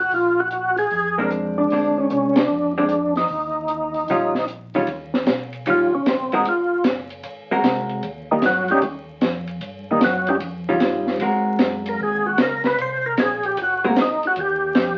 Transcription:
0.00 F#4
0.11 A#1 F4, open hi-hat
0.40 F#4
0.51 closed hi-hat
0.77 G#4, open hi-hat
0.91 F2, open hi-hat
1.18 G#3 C4 D4 A#4
1.31 closed hi-hat
1.58 D4
1.70 D2 G#3 C4 D4, open hi-hat
1.98 C#4
2.10 C2 C#4, closed hi-hat
2.36 D4, snare, ride
2.50 F2
2.78 G#3 C4 D4
2.89 closed hi-hat
3.16 D#4, snare, open hi-hat
3.28 D#2, open hi-hat
3.68 closed hi-hat
3.94 open hi-hat
4.08 A#1 D#3 G3 C#4 F4, open hi-hat
4.35 snare
4.48 closed hi-hat
4.74 D#3 G3 C#4 F4, open hi-hat
4.87 D#2, ride
5.14 snare
5.26 B1, snare, hi-hat pedal, ride
5.53 ride
5.66 A#1 D#3 G3 C#4 F4, ride
5.70 F4
5.93 A#1 C#4
6.06 A1 C4, snare, hi-hat pedal, ride
6.32 G#3 C4 D#4 F#4 A#4, ride
6.45 G#1 F4, ride
6.84 F#1, snare, hi-hat pedal, ride
7.10 ride
7.23 G#1, ride
7.51 G#3 C4 F#4 A#4
7.63 C2, snare, hi-hat pedal, ride
7.89 ride
8.03 D#2, ride
8.31 D#3 G3 A#3 D#4
8.41 G2, snare, hi-hat pedal, ride
8.46 F#3 F#4
8.68 G3 C#4 D#4 G4, ride
8.82 D#2, ride
9.21 F2, snare, hi-hat pedal, ride
9.47 ride
9.61 G2, ride
9.91 D#3 G3 A#3 D#4
10.00 F#2, snare, hi-hat pedal, ride
10.04 F#3 F#4
10.27 G3 C#4 D#4 G4, ride
10.40 F2, ride
10.69 D#3 G3 C#4 F4
10.78 G2, snare, hi-hat pedal, ride
11.07 snare
11.20 G#2 G#3 C4 F#4 A#4, ride
11.59 F#2, snare, hi-hat pedal, ride
11.86 A#4, ride
11.99 D#2
12.03 G#4
12.26 F#4
12.37 C#2, snare, hi-hat pedal, ride
12.42 A#4
12.64 B4, snare, ride
12.78 C2 C5, ride
13.06 A#4
13.17 A#1 G#4, snare, hi-hat pedal, ride
13.43 G4, ride
13.57 F#1, ride
13.62 F#4
13.84 G#3 A#3 C4 F#4 A#4
13.96 G#1, snare, hi-hat pedal, ride
14.02 D#4
14.23 ride
14.27 F#4
14.36 D#2, ride
14.40 G4
14.75 F2, snare, hi-hat pedal, ride

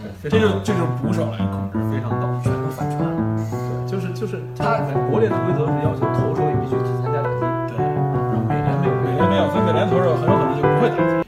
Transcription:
0.32 G2
0.68 B2
1.03 A2
1.39 G2
1.74 A2
2.10 B2
2.46 C3
2.80 D3
3.00 E3
3.18 A2
3.52 B2
4.60 D3 D4
4.78 C#3
4.95 B2 F#4
5.13 A2
5.31 B2 E4
5.49 C#3
5.68 D3 D4
5.85 C3
6.01 B2 E4
6.18 C3
6.37 D3 F#4
6.54 C3
6.72 B2 G4
7.06 A4
7.25 B4
7.42 E4
7.78 D3 F#4
7.96 C#3
8.14 B2
8.32 A2
8.50 D3
8.67 C#3
8.85 B2 G4
9.03 F#4
9.20 G2 E4 B4
9.38 D4
9.56 A2 E4 A4
9.73 F#4
9.91 B2 G4
10.10 F4
10.27 C3 E4 A4
10.46 F4
10.63 D3 G4 B4
10.80 F4
10.98 E3 E4 C5

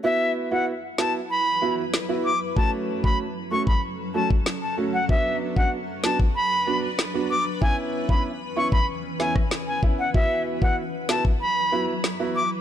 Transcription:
0.04 F#3 B3 E4 F#4 B4 E5
0.51 B3 E4 F#4 F#5
0.98 B3 E4 F#4 A5, snare
1.30 B5
1.62 B3 E4 F#4
1.94 snare
2.09 B3 E4 F#4
2.25 D6
2.56 A3 C#4 F#4 A4 A5, kick
3.04 A3 C#4 F#4 B5, kick
3.51 A3 C#4 F#4 C#6
3.67 B5, kick
4.14 A3 C#4 F#4 A5
4.30 kick
4.46 snare
4.62 A5
4.77 A3 C#4 F#4
4.93 F#5
5.09 B3 D4 F#4 B4 E5, kick
5.56 B3 D4 F#4 F#5, kick
6.03 B3 D4 F#4 A5, snare
6.20 kick
6.35 B5
6.67 B3 D4 F#4
6.99 snare
7.14 B3 D4 F#4
7.30 D6
7.61 E3 B3 C#4 E4 G#5, kick
8.09 B3 C#4 E4 B5, kick
8.56 B3 C#4 E4 C#6
8.72 B5, kick
9.19 B3 C#4 E4 G#5, snare
9.36 kick, cross-stick
9.51 snare
9.67 G#5
9.83 B3 C#4 E4, kick
9.99 F#5
10.14 F#3 B3 E4 F#4 E5, kick
10.61 B3 E4 F#4 F#5, kick
11.09 B3 E4 F#4 A5, snare
11.25 kick
11.41 B5
11.72 B3 E4 F#4
12.04 snare
12.19 B3 E4 F#4
12.36 D6

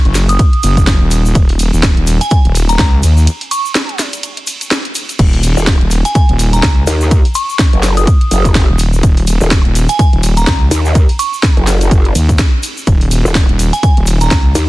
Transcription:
0.05 F#1, closed hi-hat
0.15 snare, open hi-hat, ride, shaker
0.29 D#6, closed hi-hat, shaker
0.39 kick, closed hi-hat, ride, shaker
0.53 closed hi-hat
0.63 F#1, open hi-hat, ride, shaker
0.77 kick, closed hi-hat, shaker
0.87 kick, snare, closed hi-hat, ride, shaker
1.01 D#1
1.11 open hi-hat, ride, shaker
1.25 shaker
1.35 D#1, kick, closed hi-hat, ride, shaker
1.49 open hi-hat
1.59 open hi-hat, ride, shaker
1.73 D#1, shaker
1.83 kick, snare, closed hi-hat, ride, shaker
1.97 D#1, closed hi-hat
2.07 open hi-hat, ride, shaker
2.21 G#5, closed hi-hat, shaker
2.31 G#5, kick, closed hi-hat, ride, shaker
2.45 D#1, closed hi-hat
2.55 open hi-hat, ride, shaker
2.69 A#5, closed hi-hat, shaker
2.79 C#2 A#5, kick, snare, closed hi-hat, ride, shaker
3.03 D#2, open hi-hat, ride, shaker
3.17 shaker
3.27 closed hi-hat, ride, shaker
3.41 open hi-hat
3.51 C#6, open hi-hat, ride, shaker
3.65 shaker
3.75 snare, closed hi-hat, ride, shaker
3.89 closed hi-hat
3.99 snare, open hi-hat, ride, shaker
4.13 closed hi-hat, shaker
4.23 closed hi-hat, ride, shaker
4.37 closed hi-hat
4.47 open hi-hat, ride, shaker
4.61 closed hi-hat, shaker
4.71 snare, closed hi-hat, ride, shaker
4.85 closed hi-hat
4.95 open hi-hat, ride, shaker
5.09 closed hi-hat, shaker
5.19 D#1, kick, closed hi-hat, crash, ride, shaker
5.33 open hi-hat
5.43 open hi-hat, ride, shaker
5.57 D#1, shaker
5.67 kick, snare, closed hi-hat, ride, shaker
5.81 D#1, closed hi-hat
5.91 open hi-hat, ride, shaker
6.05 G#5, closed hi-hat, shaker
6.15 G#5, kick, closed hi-hat, ride, shaker
6.29 D#1, closed hi-hat
6.39 open hi-hat, ride, shaker
6.53 A#5, closed hi-hat, shaker
6.63 C#2 A#5, kick, snare, closed hi-hat, ride, shaker
6.87 D#2, open hi-hat, ride, shaker
7.01 shaker
7.11 kick, closed hi-hat, ride, shaker
7.25 open hi-hat
7.35 C#6, open hi-hat, ride, shaker
7.49 shaker
7.59 kick, snare, closed hi-hat, shaker
7.73 F#1, closed hi-hat
7.83 snare, open hi-hat, ride, shaker
7.97 D#6, closed hi-hat, shaker
8.07 kick, closed hi-hat, ride, shaker
8.21 closed hi-hat
8.31 F#1, open hi-hat, ride, shaker
8.45 kick, closed hi-hat, shaker
8.55 kick, snare, closed hi-hat, ride, shaker
8.69 D#1
8.79 open hi-hat, ride, shaker
8.93 shaker
9.03 D#1, kick, closed hi-hat, ride, shaker
9.17 open hi-hat
9.27 open hi-hat, ride, shaker
9.41 D#1, shaker
9.51 kick, snare, closed hi-hat, ride, shaker
9.65 D#1, closed hi-hat
9.75 open hi-hat, ride, shaker
9.89 G#5, closed hi-hat, shaker
9.99 G#5, kick, closed hi-hat, ride, shaker
10.13 D#1, closed hi-hat
10.23 open hi-hat, ride, shaker
10.37 A#5, closed hi-hat, shaker
10.47 C#2, kick, snare, closed hi-hat, shaker
10.71 D#2, open hi-hat, ride, shaker
10.85 shaker
10.95 kick, closed hi-hat, ride, shaker
11.09 open hi-hat
11.19 C#6, open hi-hat, ride, shaker
11.33 shaker
11.43 kick, snare, closed hi-hat, ride, shaker
11.57 F#1, closed hi-hat
11.67 snare, open hi-hat, ride, shaker
11.81 closed hi-hat, shaker
11.91 F#1, kick, closed hi-hat, ride, shaker
12.05 closed hi-hat
12.15 D#2, open hi-hat, ride, shaker
12.29 kick, closed hi-hat, shaker
12.38 kick, snare, closed hi-hat, ride, shaker
12.63 open hi-hat, ride, shaker
12.77 shaker
12.87 D#1, kick, closed hi-hat, ride, shaker
13.01 open hi-hat
13.11 open hi-hat, ride, shaker
13.25 D#1, shaker
13.35 kick, snare, closed hi-hat, shaker
13.49 D#1, closed hi-hat
13.59 open hi-hat, ride, shaker
13.73 G#5, closed hi-hat, shaker
13.83 G#5, kick, closed hi-hat, ride, shaker
13.97 D#1, closed hi-hat
14.07 open hi-hat, ride, shaker
14.21 A#5, closed hi-hat, shaker
14.31 C#2 A#5, kick, snare, closed hi-hat, ride, shaker
14.55 D#2, open hi-hat, ride, shaker

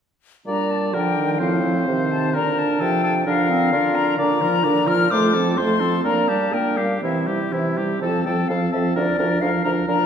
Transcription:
0.46 A#2 G3 D4 D5 A#5
0.71 A5
0.94 D3 F3 D4 A#4 G5
1.17 D#3
1.34 G5
1.40 A2 F3 C4 C5 F5
1.64 F3
1.88 C3 D#3 C4
2.11 A5
2.34 A#2 D3 D4 A#4 A#5
2.58 A5
2.80 C3 F3 A4 G5
3.03 A4
3.26 D3 F3 D4 A#4 F5
3.49 C4
3.72 D3 D4 F4 A#4
3.95 A#5
4.18 A#2 D3 D4 D5 A#5
4.41 F3 F4 A#4
4.63 A#2 D3 D4 D5
4.87 F3 F4 A#4 F6
5.10 F2 A3 F4 C5 D6
5.34 F3 C4 A4
5.57 F2 A3 F4 C5 C6
5.80 F3 C4 A4
6.04 A#2 A#3 D4 A#4 A#5
6.28 G3 A#3 G4 A5
6.52 A#2 A#3 D4 A#4 G5
6.77 G3 A#3 G4 F5
7.02 C3 E3 C4 E4 E5
7.27 G3 E4 G4
7.52 C3 E3 C4 E4
7.77 G3 E4 G4
8.01 F2 F3 C4 A4 A5
8.25 F2 F3 C4 A4 G5
8.48 F2 F3 C4 A4 F5
8.72 F2 F3 C4 A4 E5
8.95 D2 F3 D4 A#4 D5
9.18 D2 F3 D4 A#4
9.41 D2 F3 D4 A#4 F5
9.64 D2 F3 D4 A#4 A#5
9.87 A#2 F3 D4 A#4 A#5

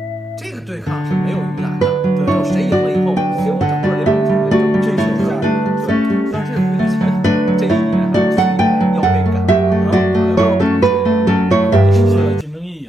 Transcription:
Already playing: A2 C#4 E4 E5
0.86 D3
1.10 F#3
1.33 D4
1.57 F#3
1.81 D4 B4
2.04 F#3
2.27 D4 E4 C#5
2.50 F#3
2.72 D4 F#4 D5
2.94 F#3
3.16 D4 B4 G5
3.38 F#3
3.61 D3 A4 F#5
3.83 G3 F#4 D5
4.06 A3 G4 E5
4.29 G3
4.51 A3 F#4 D5
4.74 G3
4.97 A3 E4 C#5
5.19 G3
5.42 A3 D4 B4
5.66 G3
5.88 A3 C#4 A4
6.10 G3
6.34 D3
6.56 F#3
6.79 A3
7.01 F#3
7.24 A3 D4 B4
7.47 F#3
7.69 A3 E4 C#5
7.92 F#3
8.14 A3 F#4 D5
8.37 F#3 A4 F#5
8.59 A3 B4 G5
8.80 F#3
9.03 F#2 A4 F#5
9.26 A3
9.48 F#3 G4 E5
9.71 A3
9.92 F#3 F#4 D5
10.15 A3
10.37 F#3 E4 C#5
10.60 A3 C#4 A4
10.82 F#3 D4 B4
11.05 A3
11.27 F#3 C#4 A4
11.50 A3 E4 C#5
11.72 G2 G4 E5
11.95 A#3
12.17 D3

